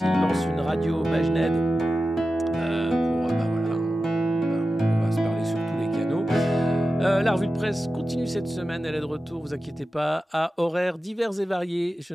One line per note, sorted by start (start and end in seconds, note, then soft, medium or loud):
0.00 0.29 F#2 medium
0.00 0.38 F#3 medium
0.00 0.38 A3 medium
0.00 0.13 C#4 medium
0.00 0.38 F#4 medium
0.14 0.38 C#4 medium
0.29 1.78 E2 medium
0.68 3.38 G#3 soft
1.05 2.53 E3 medium
1.43 2.90 B3 medium
1.80 3.29 E2 medium
2.17 5.17 E4 medium
2.54 4.04 E3 medium
2.91 3.38 B3 medium
3.29 4.78 A2 medium
3.66 6.32 A3 soft
4.04 5.55 E3 medium
4.42 5.92 C#4 soft
4.79 6.29 A2 medium
5.17 6.35 E4 medium
5.55 6.30 E3 medium
5.93 6.34 C#4 soft
6.28 9.78 E2 medium
6.28 9.80 B2 medium
6.28 9.81 E3 medium
6.33 9.83 G#3 medium
6.33 9.84 B3 medium
6.33 9.85 E4 medium